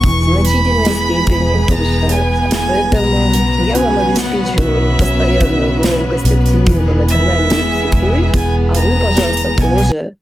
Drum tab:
HH |x-x-x-x-x-x-x-x-|x-x-x-x-x-x-x-xx|x-x-x-x-x-x-xxxx|
SD |----o-------o---|----o-------o---|----o-------o---|
BD |o-----o-o-----o-|------o-o-o-----|o-----o-o-----o-|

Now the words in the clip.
в значительной степени повышаются. Поэтому я вам обеспечиваю постоянную громкость оптимизма на канале «Не психуй», а вы, пожалуйста, тоже